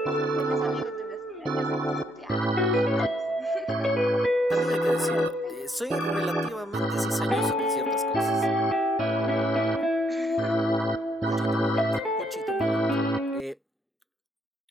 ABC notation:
X:1
M:4/4
L:1/16
Q:"Swing 16ths" 1/4=108
K:Amix
V:1 name="Clean electric guitar"
A8- A2 z6 | z2 F B c e6 c B2 B2- | B8- B2 z6 | z4 [CA]2 [CA]2 [CA]2 [EG]2 [EG]2 [EG]2 |
[CE]2 [CE]2 [CE]2 E8- E2- | E2 z2 e =c A c A G E2 ^C4 |]
V:2 name="Tonewheel organ"
[D,=CEFA]6 z4 [D,CEFA]4 z2 | [A,,CEGB]6 z4 [A,,CEGc]4 z2 | [E,DF^GB]6 z4 [E,DFGd]4 z2 | [A,,CEGB]6 z4 [A,,CEGc]4 z2 |
[A,,CEGB]6 z4 [A,,CEGB]4 z2 | [A,,CEGB]6 z4 [A,,CEGB]4 z2 |]